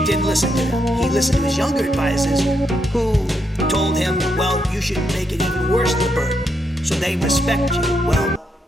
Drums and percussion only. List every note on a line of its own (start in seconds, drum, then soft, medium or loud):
0.11 kick soft
0.11 ride medium
0.43 ride soft
0.57 snare medium
0.57 hi-hat pedal medium
0.57 ride medium
0.87 ride soft
1.02 kick soft
1.02 ride medium
1.32 kick medium
1.32 ride medium
1.47 hi-hat pedal medium
1.79 ride soft
1.93 kick soft
1.93 ride medium
2.24 ride soft
2.38 snare medium
2.38 hi-hat pedal soft
2.38 ride medium
2.68 ride soft
2.84 kick soft
2.84 ride medium
3.14 kick medium
3.14 ride soft
3.29 snare medium
3.29 hi-hat pedal medium
3.29 ride medium
3.60 ride soft
3.74 kick soft
3.74 ride medium
4.05 ride soft
4.20 snare medium
4.20 hi-hat pedal soft
4.20 ride medium
4.50 ride soft
4.65 kick soft
4.65 ride medium
4.95 ride soft
5.09 snare medium
5.09 hi-hat pedal medium
5.09 ride medium
5.40 snare medium
5.40 ride medium
5.85 ride soft
6.00 snare medium
6.00 hi-hat pedal medium
6.00 ride medium
6.31 ride soft
6.46 kick soft
6.46 ride medium
6.77 ride soft
6.91 snare medium
6.91 hi-hat pedal medium
6.91 ride medium
7.22 ride soft
7.36 kick soft
7.36 ride medium
7.67 ride soft
7.83 snare medium
7.83 hi-hat pedal soft
7.83 ride medium
8.13 kick medium
8.13 ride medium